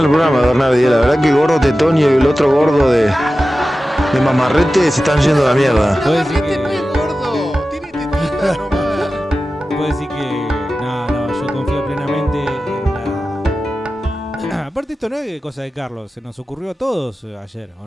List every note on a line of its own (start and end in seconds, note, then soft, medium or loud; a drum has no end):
0.00 0.48 G2 medium
0.00 0.22 D3 medium
0.00 0.23 C#5 medium
0.00 0.30 D5 medium
0.00 0.87 E5 medium
0.00 0.51 F#5 medium
0.00 0.38 G5 medium
0.14 0.33 B4 medium
0.14 calabash click medium
0.24 0.48 D3 medium
0.24 0.89 C#5 medium
0.34 0.53 B4 medium
0.43 0.63 A4 medium
0.43 calabash thump medium
0.43 calabash click medium
0.54 1.76 B4 medium
0.63 0.82 A4 medium
0.63 calabash click soft
0.73 0.93 G4 medium
0.73 calabash click soft
0.83 1.67 D3 medium
0.83 2.01 A4 medium
0.83 1.05 D5 medium
0.93 1.28 G4 medium
1.03 1.22 F#4 medium
1.03 1.64 F#5 loud
1.03 calabash thump medium
1.03 calabash click medium
1.13 1.51 E4 medium
1.22 1.41 F#4 medium
1.32 2.73 G4 medium
1.32 calabash click soft
1.42 1.68 F#4 medium
1.42 calabash click soft
1.52 3.08 E4 medium
1.62 2.85 G2 medium
1.62 2.73 D5 medium
1.62 2.01 E5 loud
1.62 calabash thump medium
1.62 calabash click medium
1.92 calabash click soft
2.01 3.33 A4 medium
2.01 2.23 E5 medium
2.21 2.59 D3 medium
2.21 2.80 D5 loud
2.21 calabash thump medium
2.21 calabash click medium
2.31 calabash click soft
2.51 calabash click soft
2.60 2.85 D3 medium
2.80 3.22 E5 loud
2.80 calabash thump medium
2.80 calabash click medium
3.00 3.39 D4 medium
3.10 calabash click soft
3.19 4.04 D3 medium
3.19 3.79 F#5 loud
3.39 4.93 D4 medium
3.39 calabash thump medium
3.39 calabash click medium
3.49 calabash click soft
3.59 4.04 F#4 medium
3.69 calabash click soft
3.80 4.01 C#5 medium
3.98 5.22 G2 medium
3.98 4.40 D5 loud
3.98 calabash thump medium
3.98 calabash click medium
4.18 4.64 G5 medium
4.28 4.58 F#5 medium
4.28 calabash click medium
4.38 4.58 B4 medium
4.38 4.68 E5 medium
4.48 4.77 D5 medium
4.58 4.96 D3 medium
4.58 4.95 B4 medium
4.58 5.55 F#5 medium
4.58 calabash thump medium
4.58 calabash click medium
4.68 5.71 E5 medium
4.68 calabash click soft
4.77 5.13 D5 medium
4.87 5.07 C#5 medium
4.87 calabash click medium
4.97 5.22 D3 medium
4.97 5.16 B4 medium
4.97 5.16 C#5 loud
5.07 5.46 C#5 medium
5.16 5.36 B4 medium
5.16 5.58 D5 loud
5.16 calabash thump medium
5.16 calabash click medium
5.27 5.66 A4 medium
5.36 5.56 B4 medium
5.46 6.31 C#5 medium
5.46 calabash click medium
5.56 6.40 D3 medium
5.56 6.79 B4 medium
5.56 5.76 C#5 medium
5.66 5.85 A4 medium
5.76 5.95 G4 medium
5.76 6.13 E5 loud
5.76 calabash thump medium
5.76 calabash click medium
5.86 6.74 A4 medium
5.86 calabash click soft
5.95 6.05 F#4 medium
5.95 7.36 G4 medium
6.05 6.41 F#4 medium
6.05 calabash click medium
6.14 7.71 E4 medium
6.25 7.93 D4 medium
6.35 7.59 G2 medium
6.35 7.46 D5 medium
6.35 6.76 D5 loud
6.35 calabash thump medium
6.35 calabash click medium
6.65 calabash click medium
6.75 8.06 A4 medium
6.75 6.96 C#5 medium
6.94 7.33 D3 medium
6.94 7.34 B4 loud
6.94 calabash thump medium
6.94 calabash click medium
7.05 calabash click soft
7.25 calabash click medium
7.34 7.59 D3 medium
7.53 7.81 C#5 medium
7.53 calabash thump medium
7.53 calabash click medium
7.84 calabash click soft
7.93 8.77 D3 medium
7.93 8.11 A4 medium
8.12 9.81 D4 medium
8.12 8.43 D5 medium
8.12 calabash thump medium
8.12 calabash click medium
8.23 calabash click soft
8.32 8.78 F#4 medium
8.42 8.53 C#5 medium
8.42 calabash click soft
8.52 8.70 B4 medium
8.70 9.95 G2 medium
8.70 9.08 D5 loud
8.70 9.82 D5 medium
8.70 calabash thump medium
8.70 calabash click medium
9.01 calabash click soft
9.11 10.43 A4 medium
9.11 9.32 D5 medium
9.22 calabash click soft
9.31 9.69 D3 medium
9.31 9.62 A4 medium
9.31 calabash thump medium
9.31 calabash click medium
9.42 calabash click soft
9.52 calabash click soft
9.60 9.71 B4 medium
9.60 calabash click medium
9.70 9.95 D3 medium
9.70 9.90 G4 medium
9.91 10.46 F#4 medium
9.91 calabash thump medium
9.91 calabash click medium
10.00 calabash click soft
10.10 10.49 D4 medium
10.20 calabash click soft
10.30 11.14 D3 medium
10.30 calabash click soft
10.50 12.17 D4 medium
10.50 10.71 A4 loud
10.50 calabash thump medium
10.50 calabash click medium
10.69 11.15 F#4 medium
10.69 11.09 B4 medium
10.79 calabash click soft
11.08 13.04 G2 medium
11.08 11.27 D5 medium
11.08 calabash thump medium
11.08 calabash click medium
11.28 12.47 A4 medium
11.28 11.42 B4 medium
11.41 11.56 C#5 medium
11.49 calabash click medium
11.55 11.68 B4 medium
11.67 12.12 G3 medium
11.67 11.89 C#5 loud
11.67 calabash thump medium
11.78 calabash click soft
11.87 12.09 B4 medium
11.98 calabash click medium
12.07 13.50 D3 medium
12.07 12.28 C#5 medium
12.26 12.45 B4 medium
12.26 calabash thump medium
12.45 13.45 A4 medium
12.45 12.86 B4 medium
12.45 calabash click medium
12.57 calabash click soft
12.67 13.50 G3 medium
12.77 calabash click soft
12.85 13.05 G4 medium
12.85 14.27 G4 medium
12.85 calabash thump medium
12.96 calabash click soft
13.06 13.50 G2 medium
13.06 13.47 G4 medium
13.25 calabash click soft
13.35 calabash click soft
13.45 14.51 A2 medium
13.45 14.51 A4 medium
13.45 14.24 A4 medium
13.45 calabash thump medium
13.45 calabash click medium
13.65 14.51 B4 medium
13.86 calabash click medium
14.03 14.51 A3 medium
14.03 calabash thump medium
14.15 calabash click soft
14.34 calabash click medium
14.43 14.51 E3 medium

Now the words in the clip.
el programa, Bernardi. La verdad que el gordo tetón y el otro gordo de, de mamarrete se están yendo a la mierda. Navarrete no es gordo. Tiene tetitas nomás. Puedo decir que. No, no, yo confío plenamente en la. Aparte, esto no es cosa de Carlos, se nos ocurrió a todos eh, ayer, ¿o